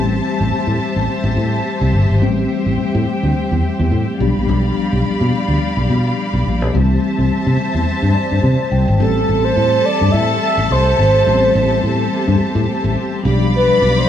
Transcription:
Already playing: A1 E3 G3 A3 C4 G4 C5 E5 A5
0.40 A1
0.53 muted fingered electric bass stroke
0.67 A2
0.96 A1
1.24 A1
1.37 A2
1.81 C2
1.93 G1
2.10 G#1
2.20 A1 E3 G3 A3 C4 G4 G5
2.66 A1
2.79 muted fingered electric bass stroke
2.95 A2
3.23 D2
3.51 E2
3.79 E2
3.92 A2
4.18 B1 F3 G3 B3 D4 G4 D5 F5 B5
4.37 A#1
4.49 B1
4.93 B1
5.21 B2
5.48 D2
5.77 B1
5.90 B2
6.33 B1
6.47 A#1
6.62 B1
6.73 C2 E3 G3 A3 C4 G4 C5 E5 A5
7.18 C2
7.31 muted fingered electric bass stroke
7.47 C3
7.74 E2
8.03 G2
8.15 D5
8.32 G2
8.43 C3 C5
8.72 C2 G5
8.88 G#1
8.98 A1 E3 G3 A3 C4 G4 A4 C5 E5 A5
9.29 A1
9.44 C5
9.57 A2
9.85 D5
10.01 G2
10.12 A2 E5
10.43 E5
10.57 A1
10.70 C2 C5
10.98 G#1 C5
11.25 A1 E3 G3 A3 B3 G4
11.34 C4
11.55 A1
11.83 A2
12.28 G2
12.40 muted fingered electric bass stroke
12.55 A2
12.84 A1
13.23 B1 B2 F3 G3 D4 G4 D5 F5 B5
13.55 B4
13.82 B1
13.98 C5

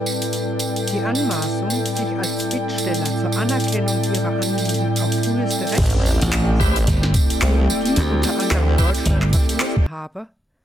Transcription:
Already playing: A2 G3 C4 E4 A4 B4 D5 G5
0.06 tambourine
0.22 closed hi-hat, tambourine
0.33 closed hi-hat, tambourine
0.59 closed hi-hat, tambourine
0.76 closed hi-hat, tambourine
0.87 closed hi-hat, tambourine
1.15 tambourine
1.31 closed hi-hat, tambourine
1.42 D5, closed hi-hat, tambourine
1.70 tambourine
1.85 closed hi-hat, tambourine
1.95 closed hi-hat, tambourine
2.23 tambourine
2.39 closed hi-hat, tambourine
2.51 closed hi-hat, tambourine
2.78 closed hi-hat, tambourine
2.94 closed hi-hat, tambourine
3.05 closed hi-hat, tambourine
3.32 tambourine
3.49 closed hi-hat, tambourine
3.60 closed hi-hat, tambourine
3.64 closed hi-hat
3.68 closed hi-hat
3.72 closed hi-hat
3.88 tambourine
4.04 closed hi-hat, tambourine
4.15 closed hi-hat, tambourine
4.42 closed hi-hat, tambourine
4.58 closed hi-hat, tambourine
4.65 closed hi-hat
4.69 closed hi-hat, tambourine
4.74 closed hi-hat
4.96 closed hi-hat, tambourine
5.12 closed hi-hat, tambourine
5.23 closed hi-hat, tambourine
5.51 closed hi-hat, tambourine
5.67 closed hi-hat, tambourine
5.69 closed hi-hat
5.72 closed hi-hat
5.75 closed hi-hat, tambourine
5.78 A1 A3 C4 G4, kick, closed hi-hat, crash, sub drop
5.82 closed hi-hat
5.86 closed hi-hat
5.90 closed hi-hat
6.06 tambourine
6.21 A1, closed hi-hat, tambourine
6.32 clap, closed hi-hat, tambourine
6.60 A1 C4 E4 G4 B4, kick, tambourine
6.76 closed hi-hat, tambourine
6.87 G1, kick, closed hi-hat, tambourine
7.03 snare
7.14 kick, closed hi-hat, tambourine
7.30 closed hi-hat, tambourine
7.42 C2, clap, closed hi-hat, tambourine
7.70 tambourine
7.86 closed hi-hat, tambourine
7.96 D2, closed hi-hat, tambourine
8.23 snare, tambourine
8.40 closed hi-hat, tambourine
8.51 D2, clap, closed hi-hat
8.78 C4 E4 G4 B4, kick, tambourine
8.94 closed hi-hat, tambourine
9.06 G1, kick, closed hi-hat, tambourine
9.22 clap
9.33 kick, closed hi-hat, tambourine
9.49 closed hi-hat, tambourine
9.60 clap, closed hi-hat, tambourine
9.76 kick

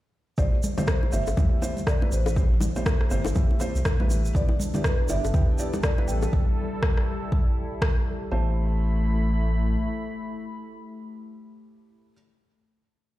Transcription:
0.38 A1 A3 E4 G4 C5 D5, kick, low bongo, shaker
0.63 high conga, shaker
0.78 A3 E4 G4 C5, low bongo, high conga, low conga, shaker
0.87 C5, kick, cross-stick, shaker
1.03 low bongo
1.12 G1 A3 E4 G4 C5 E5, shaker
1.27 G1, high bongo, shaker
1.37 E2 A3 E4 G4 E5, kick, low bongo, high conga, low conga, shaker
1.62 A3 E4 G4 C5, low bongo, shaker
1.77 high conga, shaker
1.87 D5, kick, cross-stick, shaker
2.01 A3 E4 G4 B4, low bongo
2.12 A1 C5, shaker
2.26 high bongo, low bongo, shaker
2.36 A3 E4 G4 C5, kick, shaker
2.60 low bongo, high conga, shaker
2.76 A3 E4 G4 C5, high conga, shaker
2.86 kick, cross-stick, low bongo, shaker
3.01 cross-stick
3.11 G1 A3 E4 G4 C5, shaker
3.25 G1, high bongo, low bongo, shaker
3.35 A3 E4 G4 E5, kick, high conga, low conga, shaker
3.51 low bongo
3.60 A3 E4 G4 C5, high bongo, shaker
3.75 C2, shaker
3.85 kick, cross-stick, low bongo, shaker
4.00 A1 A3 E4 G4 B4, high conga
4.10 low bongo, shaker
4.25 shaker
4.35 A1 G3 B3 D4 E4 G4 A4 D5, kick, shaker
4.49 low bongo
4.60 high conga, shaker
4.74 B3 E4 G4 D5, low bongo, high conga, low conga, shaker
4.84 B4, kick, cross-stick, shaker
5.09 G1 B3 E4 G4 D5 E5, low bongo, shaker
5.24 G1, high bongo, shaker
5.34 E2 B3 E4 G4 G5, kick, low bongo, high conga, low conga, shaker
5.59 B3 E4 G4 D5, shaker
5.73 low bongo, high conga, shaker
5.83 D5, kick, cross-stick, shaker
5.98 B3 E4 G4 B4, low bongo
6.08 A1 G5, shaker
6.22 high bongo, shaker
6.33 E4, kick
6.83 kick, cross-stick
6.97 cross-stick
7.32 kick
7.82 kick, cross-stick
8.31 A1 A3 E4 G4 C5 A5 B5

